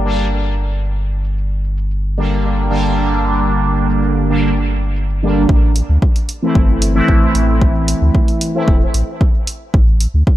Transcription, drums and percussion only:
0.05 shaker soft
0.58 shaker soft
0.71 shaker soft
0.85 shaker soft
1.11 shaker soft
1.24 shaker medium
1.38 shaker soft
1.64 shaker soft
1.77 shaker medium
1.91 shaker soft
2.18 shaker soft
2.31 shaker medium
2.44 shaker soft
2.71 shaker soft
2.84 shaker medium
2.97 shaker soft
3.24 shaker soft
3.37 shaker medium
3.50 shaker soft
3.77 shaker soft
3.90 shaker medium
4.03 shaker soft
4.30 shaker soft
4.43 shaker medium
4.57 shaker soft
4.83 shaker soft
4.96 shaker medium
5.10 shaker soft
5.36 shaker soft
5.49 kick loud
5.76 open hi-hat medium
6.02 kick medium
6.16 open hi-hat soft
6.29 open hi-hat medium
6.55 kick loud
6.82 open hi-hat medium
7.08 kick loud
7.35 open hi-hat medium
7.62 kick loud
7.88 open hi-hat medium
8.15 kick loud
8.28 open hi-hat soft
8.41 open hi-hat medium
8.68 kick loud
8.94 open hi-hat medium
9.21 kick loud
9.47 open hi-hat medium
9.74 kick loud
10.00 open hi-hat medium
10.27 kick loud

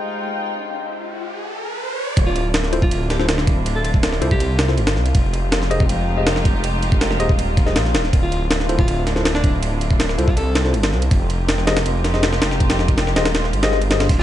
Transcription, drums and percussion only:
2.17 kick loud
2.17 ride medium
2.36 ride medium
2.54 snare loud
2.54 ride medium
2.64 snare soft
2.73 ride medium
2.82 kick loud
2.91 ride medium
3.10 snare medium
3.10 ride medium
3.20 snare soft
3.29 snare loud
3.29 ride medium
3.38 snare medium
3.47 kick loud
3.47 ride medium
3.66 ride medium
3.85 ride medium
3.94 kick medium
4.03 snare loud
4.03 ride medium
4.13 snare soft
4.22 ride medium
4.31 kick medium
4.40 ride medium
4.59 snare loud
4.59 ride medium
4.68 snare soft
4.78 ride medium
4.87 snare loud
4.87 ride medium
4.96 snare soft
5.06 ride medium
5.15 kick loud
5.15 ride loud
5.33 ride medium
5.52 snare loud
5.52 ride medium
5.62 snare soft
5.71 ride medium
5.80 kick medium
5.89 ride medium
6.27 snare loud
6.27 ride medium
6.36 snare medium
6.45 kick medium
6.45 ride medium
6.64 ride medium
6.83 ride medium
6.92 kick medium
7.01 snare loud
7.01 ride medium
7.11 snare soft
7.20 ride medium
7.29 kick medium
7.39 ride medium
7.57 kick loud
7.57 ride medium
7.67 snare soft
7.76 snare loud
7.76 ride medium
7.85 snare soft
7.95 snare loud
7.95 ride medium
8.04 snare soft
8.13 kick loud
8.13 ride medium
8.32 ride medium
8.51 snare loud
8.51 ride medium
8.60 snare soft
8.69 ride medium
8.79 kick loud
8.88 ride medium
9.07 snare medium
9.07 ride medium
9.16 snare soft
9.25 snare loud
9.25 ride medium
9.35 snare medium
9.44 kick loud
9.44 ride medium
9.63 ride medium
9.81 ride medium
9.91 kick medium
10.00 snare loud
10.00 ride medium
10.09 snare soft
10.19 ride medium
10.28 kick loud
10.37 ride medium
10.55 snare loud
10.55 ride medium
10.65 snare soft
10.74 ride medium
10.83 snare loud
10.83 ride medium
10.93 snare soft
11.02 ride medium
11.11 kick loud
11.11 ride medium
11.30 ride medium
11.49 snare loud
11.49 ride medium
11.58 snare soft
11.67 snare loud
11.67 ride medium
11.77 snare loud
11.77 ride medium
11.86 ride medium
12.04 snare medium
12.04 ride medium
12.14 snare soft
12.23 snare loud
12.23 ride medium
12.33 snare medium
12.42 snare loud
12.42 ride medium
12.51 snare soft
12.60 kick medium
12.60 ride medium
12.70 snare loud
12.70 ride medium
12.79 snare medium
12.88 kick medium
12.88 ride medium
12.98 snare loud
12.98 ride medium
13.07 snare medium
13.16 snare loud
13.16 ride medium
13.25 snare loud
13.25 ride medium
13.35 snare loud
13.35 ride medium
13.44 snare soft
13.53 ride medium
13.63 snare loud
13.63 ride medium
13.72 snare soft
13.82 ride medium
13.91 snare loud
13.91 ride medium
14.00 snare loud
14.00 ride medium
14.09 kick loud
14.09 closed hi-hat loud
14.09 ride loud
14.19 snare medium

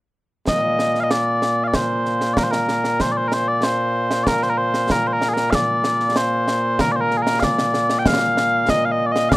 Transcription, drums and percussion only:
0.47 concert bass drum medium
0.47 snare loud
0.79 snare medium
0.95 snare soft
1.11 snare loud
1.42 snare medium
1.74 concert bass drum medium
1.74 snare loud
2.06 snare soft
2.21 snare medium
2.37 concert bass drum medium
2.37 snare loud
2.53 snare medium
2.69 snare medium
2.84 snare medium
3.00 concert bass drum medium
3.00 snare medium
3.32 snare medium
3.63 snare loud
4.11 snare medium
4.27 concert bass drum medium
4.27 snare loud
4.42 snare soft
4.74 snare medium
4.90 concert bass drum medium
4.90 snare loud
5.22 snare medium
5.37 snare medium
5.53 concert bass drum medium
5.53 snare loud
5.84 snare medium
6.00 snare soft
6.16 snare loud
6.48 snare medium
6.79 concert bass drum medium
6.79 snare loud
7.11 snare soft
7.27 snare medium
7.42 concert bass drum medium
7.42 snare loud
7.58 snare medium
7.74 snare medium
7.90 snare medium
8.06 concert bass drum medium
8.06 snare loud
8.37 snare medium
8.69 concert bass drum medium
8.69 snare loud
9.16 snare medium
9.32 concert bass drum medium
9.32 snare loud

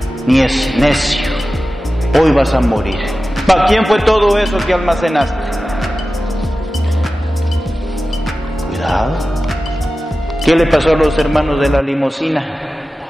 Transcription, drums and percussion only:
0.00 udu medium
0.00 cabasa medium
0.18 cabasa soft
0.31 kick medium
0.31 cabasa soft
0.62 cabasa medium
0.62 claves medium
0.79 cabasa soft
0.92 kick loud
0.92 clap medium
0.92 cabasa soft
1.23 udu medium
1.23 cabasa medium
1.39 cabasa soft
1.39 claves medium
1.54 kick loud
1.54 cabasa soft
1.85 cabasa medium
2.01 cabasa soft
2.15 kick loud
2.15 clap loud
2.15 cabasa soft
2.15 claves medium
2.46 cabasa medium
2.62 udu medium
2.62 cabasa soft
2.76 kick loud
2.76 cabasa soft
2.92 claves medium
3.08 cabasa medium
3.24 cabasa soft
3.37 kick loud
3.37 clap loud
3.37 cabasa soft
3.68 udu medium
3.68 cabasa medium
3.68 claves medium
3.85 cabasa soft
3.98 kick loud
3.98 cabasa soft
4.30 cabasa medium
4.46 cabasa soft
4.46 claves medium
4.60 kick loud
4.60 clap loud
4.60 cabasa soft
4.90 udu medium
4.90 cabasa medium
5.08 cabasa soft
5.21 kick loud
5.21 cabasa soft
5.21 claves medium
5.53 cabasa medium
5.69 cabasa soft
5.82 kick loud
5.82 clap medium
5.82 cabasa soft
5.99 claves medium
6.13 udu medium
6.13 cabasa medium
6.30 cabasa soft
6.43 kick loud
6.43 cabasa soft
6.74 cabasa medium
6.74 claves medium
6.91 cabasa soft
7.05 kick loud
7.05 clap medium
7.05 cabasa soft
7.36 cabasa medium
7.52 udu medium
7.52 cabasa soft
7.52 claves medium
7.66 kick medium
7.66 cabasa soft
7.98 cabasa medium
8.13 cabasa soft
8.13 claves medium
8.27 kick medium
8.27 clap medium
8.27 cabasa soft
8.58 udu medium
8.58 cabasa medium
8.75 cabasa soft
8.88 kick loud
8.88 cabasa soft
8.88 claves medium
9.20 cabasa medium
9.36 cabasa soft
9.50 kick medium
9.50 clap medium
9.50 cabasa soft
9.66 claves medium
9.80 udu medium
9.80 cabasa medium
9.97 cabasa soft
10.11 kick medium
10.11 cabasa soft
10.41 cabasa medium
10.41 claves medium
10.58 cabasa soft
10.72 kick medium
10.72 clap medium
10.72 cabasa soft
11.03 udu medium
11.03 cabasa medium
11.19 cabasa soft
11.19 claves medium
11.33 kick medium
11.33 cabasa soft
11.65 cabasa medium

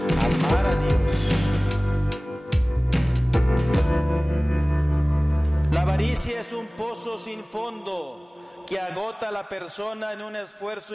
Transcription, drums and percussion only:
0.09 snare medium
0.09 closed hi-hat medium
0.20 snare medium
0.20 closed hi-hat medium
0.31 snare medium
0.31 closed hi-hat medium
0.40 snare medium
0.40 closed hi-hat medium
0.49 kick medium
0.49 closed hi-hat medium
0.71 closed hi-hat soft
0.90 kick medium
0.90 closed hi-hat medium
1.13 snare soft
1.30 snare loud
1.30 closed hi-hat medium
1.53 snare soft
1.71 closed hi-hat medium
2.12 closed hi-hat medium
2.52 kick medium
2.52 closed hi-hat medium
2.93 snare loud
2.93 closed hi-hat medium
3.16 closed hi-hat soft
3.33 kick medium
3.33 closed hi-hat medium
3.57 snare soft
3.75 kick medium
3.75 clap medium

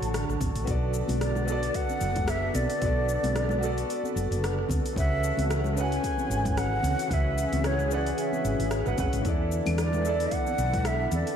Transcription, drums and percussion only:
0.03 open hi-hat soft
0.03 cabasa soft
0.14 cross-stick medium
0.14 open hi-hat medium
0.14 cabasa soft
0.30 cross-stick soft
0.30 cabasa soft
0.41 kick medium
0.41 open hi-hat soft
0.41 high conga medium
0.41 cabasa medium
0.56 open hi-hat soft
0.56 cabasa soft
0.67 kick loud
0.67 open hi-hat medium
0.67 cabasa soft
0.94 cabasa medium
1.08 open hi-hat soft
1.08 high conga medium
1.08 low conga medium
1.08 cabasa soft
1.21 cross-stick medium
1.21 open hi-hat medium
1.21 cabasa soft
1.35 low conga medium
1.35 cabasa soft
1.48 cabasa medium
1.63 open hi-hat soft
1.63 cabasa soft
1.74 kick medium
1.74 open hi-hat medium
1.74 cabasa soft
1.89 high conga medium
1.89 cabasa soft
2.01 open hi-hat soft
2.01 cabasa medium
2.16 kick loud
2.16 open hi-hat soft
2.16 low conga medium
2.16 cabasa soft
2.28 cross-stick loud
2.28 open hi-hat soft
2.28 cabasa soft
2.54 open hi-hat soft
2.54 high conga medium
2.54 cabasa medium
2.70 open hi-hat soft
2.70 cabasa soft
2.82 kick loud
2.82 open hi-hat medium
2.82 cabasa soft
3.09 cabasa medium
3.23 open hi-hat soft
3.23 high conga medium
3.23 low conga medium
3.23 cabasa soft
3.36 cross-stick medium
3.36 open hi-hat soft
3.36 cabasa soft
3.49 low conga loud
3.49 cabasa soft
3.63 cabasa medium
3.78 open hi-hat soft
3.78 cabasa soft
3.90 open hi-hat medium
3.90 cabasa soft
4.04 high conga medium
4.04 cabasa soft
4.17 open hi-hat soft
4.17 cabasa medium
4.32 open hi-hat soft
4.32 cabasa soft
4.44 cross-stick medium
4.44 open hi-hat soft
4.44 cabasa soft
4.59 cross-stick soft
4.69 kick loud
4.69 open hi-hat soft
4.69 high conga medium
4.69 cabasa medium
4.86 open hi-hat soft
4.86 cabasa soft
4.96 kick loud
4.96 open hi-hat soft
4.96 cabasa soft
5.24 cabasa medium
5.37 open hi-hat soft
5.37 high conga medium
5.37 low conga medium
5.37 cabasa soft
5.51 cross-stick loud
5.51 open hi-hat soft
5.51 cabasa soft
5.64 low conga medium
5.64 cabasa soft
5.77 cabasa medium
5.92 open hi-hat soft
5.92 cabasa soft
6.04 kick medium
6.04 open hi-hat medium
6.04 cabasa soft
6.18 high conga medium
6.18 cabasa soft
6.31 open hi-hat soft
6.31 cabasa medium
6.45 kick loud
6.45 open hi-hat soft
6.45 low conga medium
6.45 cabasa soft
6.57 cross-stick medium
6.57 open hi-hat soft
6.57 cabasa soft
6.83 open hi-hat soft
6.83 high conga medium
6.83 cabasa medium
6.99 open hi-hat soft
6.99 cabasa soft
7.11 kick loud
7.11 open hi-hat soft
7.11 cabasa soft
7.38 open hi-hat soft
7.38 cabasa medium
7.52 open hi-hat soft
7.52 high conga medium
7.52 low conga medium
7.52 cabasa soft
7.64 cross-stick medium
7.64 open hi-hat soft
7.64 cabasa soft
7.79 low conga medium
7.79 cabasa soft
7.91 cabasa medium
8.07 open hi-hat soft
8.07 cabasa soft
8.18 open hi-hat soft
8.18 cabasa soft
8.32 high conga medium
8.32 cabasa soft
8.45 open hi-hat soft
8.45 cabasa medium
8.60 open hi-hat soft
8.60 cabasa soft
8.71 cross-stick medium
8.71 open hi-hat soft
8.71 cabasa soft
8.86 cross-stick soft
8.86 cabasa soft
8.98 kick medium
8.98 open hi-hat soft
8.98 high conga medium
8.98 cabasa medium
9.13 open hi-hat soft
9.13 cabasa soft
9.25 kick loud
9.25 open hi-hat soft
9.25 cabasa soft
9.52 cabasa medium
9.66 open hi-hat soft
9.66 high conga medium
9.66 low conga medium
9.66 cabasa soft
9.66 claves medium
9.78 cross-stick medium
9.78 open hi-hat medium
9.78 cabasa soft
9.93 low conga medium
9.93 cabasa soft
10.05 cabasa medium
10.20 open hi-hat soft
10.20 cabasa soft
10.31 kick medium
10.31 open hi-hat soft
10.31 cabasa soft
10.47 high conga medium
10.47 cabasa soft
10.58 open hi-hat soft
10.58 cabasa medium
10.73 kick loud
10.73 open hi-hat soft
10.73 low conga medium
10.73 cabasa soft
10.85 cross-stick medium
10.85 open hi-hat soft
10.85 cabasa soft
11.12 open hi-hat soft
11.12 high conga medium
11.12 cabasa medium
11.27 open hi-hat soft
11.27 cabasa soft

